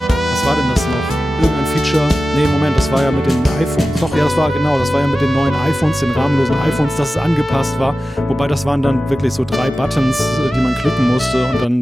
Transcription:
0.00 0.41 E3 medium
0.00 1.47 E3 medium
0.00 0.42 G3 soft
0.00 0.09 B3 medium
0.00 0.43 B3 medium
0.00 0.09 E4 medium
0.00 0.09 G4 medium
0.00 0.43 G4 medium
0.00 0.09 B4 loud
0.09 0.37 E2 medium
0.09 0.68 B3 medium
0.09 0.68 E4 medium
0.09 0.68 G4 medium
0.09 0.68 B4 medium
0.09 0.79 B4 loud
0.09 kick loud
0.09 closed hi-hat medium
0.42 0.71 D2 medium
0.42 0.75 E3 medium
0.42 0.76 G3 medium
0.42 0.77 B3 medium
0.42 0.78 G4 medium
0.42 closed hi-hat medium
0.76 1.04 E2 loud
0.76 1.08 E3 medium
0.76 1.09 G3 medium
0.76 1.35 B3 medium
0.76 1.10 B3 medium
0.76 1.35 E4 medium
0.76 1.35 G4 medium
0.76 1.11 G4 medium
0.76 1.35 A4 medium
0.76 kick loud
0.76 snare loud
0.76 closed hi-hat loud
0.76 tambourine medium
0.93 floor tom medium
1.09 1.38 C#2 medium
1.09 1.42 E3 medium
1.09 1.43 G3 medium
1.09 1.44 B3 medium
1.09 1.45 G4 medium
1.09 3.79 A4 medium
1.09 closed hi-hat medium
1.43 1.71 D2 loud
1.43 2.42 D3 medium
1.43 2.41 D3 medium
1.43 2.02 A3 medium
1.43 2.44 A3 loud
1.43 2.02 D4 medium
1.43 2.44 D4 medium
1.43 2.02 F#4 medium
1.43 2.46 F#4 loud
1.43 2.02 A4 loud
1.43 kick loud
1.43 closed hi-hat loud
1.77 2.06 D2 medium
1.77 closed hi-hat medium
1.94 closed hi-hat medium
2.10 2.39 D2 medium
2.10 2.69 A3 medium
2.10 2.69 D4 medium
2.10 2.69 F#4 medium
2.10 2.70 A4 medium
2.10 kick loud
2.10 snare loud
2.10 closed hi-hat medium
2.10 tambourine medium
2.44 2.72 F#2 medium
2.44 2.61 D3 medium
2.44 2.62 A3 medium
2.44 2.61 D4 medium
2.44 2.59 F#4 medium
2.44 closed hi-hat medium
2.44 floor tom medium
2.60 3.10 A3 medium
2.60 3.12 D4 medium
2.60 3.12 F#4 medium
2.78 3.06 D2 medium
2.78 3.37 A3 medium
2.78 3.37 D4 medium
2.78 3.37 F#4 medium
2.78 3.37 A4 medium
2.78 kick loud
2.78 snare medium
2.95 snare medium
3.10 3.40 E2 medium
3.10 3.43 D3 medium
3.10 3.44 A3 medium
3.10 3.45 D4 medium
3.10 3.46 F#4 medium
3.28 snare medium
3.44 3.73 D2 medium
3.44 3.77 D3 medium
3.44 4.04 A3 medium
3.44 3.78 A3 medium
3.44 4.04 D4 medium
3.44 3.79 D4 medium
3.44 4.04 F#4 medium
3.44 3.80 F#4 medium
3.44 4.04 A4 medium
3.44 3.76 A5 medium
3.44 kick loud
3.44 snare medium
3.44 tambourine medium
3.77 4.06 E1 medium
3.77 4.13 D3 medium
3.77 4.13 A3 medium
3.77 4.14 D4 medium
3.77 4.09 E5 medium
3.77 snare loud
3.82 4.14 F#4 medium
3.95 snare medium
4.12 4.40 F#1 medium
4.12 4.71 B3 medium
4.12 4.71 C#4 medium
4.12 4.71 F#4 medium
4.12 4.72 B4 medium
4.12 4.45 B4 medium
4.45 4.74 F#1 medium
4.45 5.17 B4 medium
4.79 5.08 F#1 medium
4.79 5.39 B3 medium
4.79 5.38 C#4 soft
4.79 5.38 F#4 soft
4.79 5.39 B4 medium
5.13 5.41 G1 medium
5.13 5.52 C#5 medium
5.46 5.75 F#1 medium
5.46 6.05 B3 medium
5.46 6.06 C#4 soft
5.46 6.06 F#4 medium
5.46 6.06 B4 medium
5.50 5.86 B4 medium
5.81 6.09 G1 medium
5.81 6.19 C#5 medium
6.15 6.43 F#1 medium
6.15 6.48 B3 medium
6.15 6.48 C#4 medium
6.15 6.49 F#4 medium
6.15 6.48 A4 medium
6.15 6.50 B4 medium
6.49 7.04 A1 medium
6.49 7.46 A2 medium
6.49 7.37 B3 medium
6.49 7.37 C#4 medium
6.49 7.37 E4 medium
6.49 7.37 A4 medium
6.49 6.86 B4 medium
6.85 8.18 A4 medium
7.16 7.44 A1 medium
7.49 7.78 A1 medium
7.49 8.08 B3 medium
7.49 8.08 C#4 soft
7.49 8.08 E4 soft
7.49 8.08 B4 medium
7.83 8.11 A1 medium
8.17 8.45 A1 medium
8.17 8.75 B3 medium
8.17 8.76 C#4 medium
8.17 8.76 E4 medium
8.17 8.76 A4 medium
8.51 8.79 G1 medium
8.83 9.12 A1 medium
8.83 9.42 B3 medium
8.83 9.43 C#4 medium
8.83 9.43 E4 medium
8.83 9.43 B4 medium
9.18 9.52 G1 medium
9.52 9.80 A1 medium
9.52 10.49 A2 medium
9.52 10.11 A3 medium
9.52 10.11 D4 medium
9.52 10.11 F#4 medium
9.52 10.11 A4 medium
9.52 9.67 D5 medium
9.85 10.13 A1 medium
9.85 10.53 D5 medium
10.18 10.47 A1 medium
10.18 10.77 A3 soft
10.18 10.78 D4 soft
10.18 10.78 F#4 soft
10.18 10.78 A4 medium
10.52 10.80 B1 medium
10.52 10.86 E5 medium
10.85 11.14 A1 medium
10.85 11.45 A3 medium
10.85 11.45 D4 medium
10.85 11.45 F#4 medium
10.85 11.45 A4 medium
10.85 11.19 D5 loud
11.19 11.48 B1 medium
11.19 11.55 E5 medium
11.53 11.65 A1 medium
11.53 11.65 A3 medium
11.53 11.65 D4 medium
11.53 11.65 F#4 medium
11.53 11.65 A4 medium
11.53 11.65 D5 medium

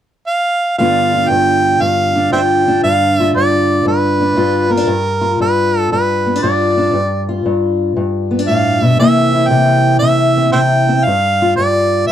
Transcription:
0.27 0.75 F5 medium
0.78 1.30 G2 medium
0.78 4.89 D3 medium
0.78 3.23 B3 medium
0.78 2.15 D4 medium
0.78 1.14 F4 medium
0.78 1.31 F5 medium
1.14 2.32 F4 medium
1.30 1.81 G2 medium
1.30 1.83 G5 loud
1.81 2.32 G2 medium
1.81 2.32 F5 medium
2.16 2.67 D4 medium
2.32 2.84 G2 medium
2.32 2.87 F4 medium
2.32 2.40 C5 medium
2.32 2.40 E5 medium
2.32 2.80 G5 medium
2.68 4.20 D4 medium
2.84 3.35 G2 medium
2.84 3.19 F5 loud
3.19 4.36 F4 medium
3.19 3.31 E5 loud
3.36 3.85 G2 medium
3.36 3.83 D5 medium
3.86 4.36 G2 medium
3.86 4.74 B4 medium
4.21 4.70 D4 medium
4.37 4.87 G2 medium
4.37 4.90 F4 medium
4.70 4.77 B3 medium
4.70 5.41 A#4 medium
4.77 4.87 D4 soft
4.87 5.40 G2 medium
5.21 6.42 F4 medium
5.40 5.92 G2 medium
5.40 5.89 B4 medium
5.92 6.42 G2 medium
5.92 6.40 B4 medium
6.26 6.36 B3 medium
6.36 6.76 D4 soft
6.43 6.92 G2 medium
6.43 6.92 F4 medium
6.43 7.42 D5 medium
6.77 6.92 D4 medium
6.94 7.44 G2 medium
7.29 8.98 F4 medium
7.46 7.95 G2 medium
7.97 8.98 G2 medium
8.31 8.39 B3 medium
8.39 9.00 D4 soft
8.48 8.82 A2 medium
8.48 8.84 F5 medium
8.82 8.99 B2 medium
8.82 8.96 E5 medium
8.99 9.50 C3 medium
8.99 11.04 E3 medium
8.99 11.04 A#3 medium
8.99 10.36 C4 medium
8.99 9.34 E4 medium
8.99 9.49 E5 loud
9.35 10.53 E4 medium
9.48 10.01 C3 medium
9.48 9.99 G5 loud
9.99 10.52 C3 medium
9.99 10.49 E5 medium
10.37 10.88 C4 medium
10.52 11.03 C3 medium
10.52 11.06 E4 medium
10.52 10.61 C5 medium
10.52 10.60 E5 medium
10.52 11.06 G5 medium
10.89 11.04 C4 medium
11.04 11.58 G2 medium
11.04 11.56 F5 loud
11.42 12.11 F4 medium
11.56 12.09 G2 medium
11.56 12.05 D5 medium
12.07 12.11 F5 medium

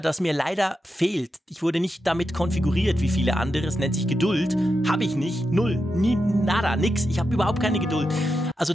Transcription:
1.95 3.68 D#2 medium
1.95 3.68 A#2 medium
1.95 5.42 F#3 medium
3.70 7.17 B2 medium
3.70 5.43 D#4 medium
5.45 7.19 E2 medium
5.45 7.19 G#3 medium
7.20 8.52 G#2 medium
7.20 8.52 D#3 medium
7.20 8.52 B3 medium

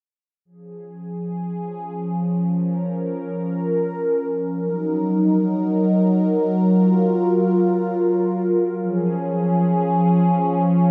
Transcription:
0.45 4.59 F3 medium
0.45 4.59 C#4 medium
0.45 2.52 G#4 medium
2.54 4.60 A#4 medium
4.62 8.76 F#3 medium
4.62 6.69 D#4 medium
4.62 8.76 A#4 medium
6.72 8.78 F4 medium
8.80 10.90 F3 medium
8.80 10.90 C#4 medium
8.80 10.87 G#4 medium

